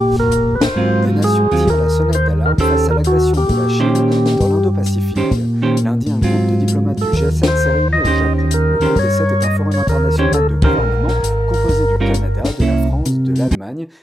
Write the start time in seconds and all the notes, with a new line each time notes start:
Already playing: A#2 G4
0.20 A#4
0.32 closed hi-hat
0.55 B4
0.60 A#2 C5, snare, ride
0.76 G#2 F#3 C4 F4
1.22 G#4, closed hi-hat
1.51 D#2 F#3 C4 F4, open hi-hat
1.67 D#2 A#4, kick, open hi-hat
2.13 C5, closed hi-hat
2.46 A#4
2.58 D#2 D#3 C#4 G4 A4 C5, kick, open hi-hat
2.91 A#4
3.04 F#4, closed hi-hat
3.34 G4, open hi-hat
3.49 A#2, kick, open hi-hat
3.80 D#3 C#4 G4 C5
3.95 closed hi-hat
4.11 snare
4.26 snare, open hi-hat
4.41 G2, kick, open hi-hat
4.86 closed hi-hat
5.15 G2 D#3 C#4 G4 C5, open hi-hat
5.31 A#2, kick, open hi-hat
5.62 D#3 C#4 G4 C5
5.77 closed hi-hat
6.06 A2, open hi-hat
6.22 G#2 F#3 C4 F4, kick, open hi-hat
6.68 closed hi-hat
6.97 G#2, open hi-hat
7.01 A4
7.13 D#2 A#4, kick, open hi-hat
7.43 snare, ride
7.48 C5
7.93 D#5
8.04 D#2 D#3 C#4 G4 C5, kick, open hi-hat
8.51 A#4, closed hi-hat
8.80 D#2 D#3 C#4 G4 C5, open hi-hat
8.95 G2 C#5, kick, open hi-hat
9.42 D#5, closed hi-hat
9.71 C#5, open hi-hat
9.87 D#2 A#4, kick, open hi-hat
10.18 D#3 C#4 G4 C5 C#5
10.32 D2 A4, closed hi-hat
10.62 D#3 C#4 G4 A#4 C5, kick, ride
10.77 A#1
11.08 snare
11.23 G#1, closed hi-hat
11.54 open hi-hat
11.69 G1, kick, open hi-hat
12.00 G3 C#4 F4 A#4
12.14 closed hi-hat
12.43 G1, snare, open hi-hat
12.60 C2 A#3 C#4 E4, kick, open hi-hat
13.05 C3, closed hi-hat
13.36 open hi-hat
13.51 F2 F3 C4, kick, open hi-hat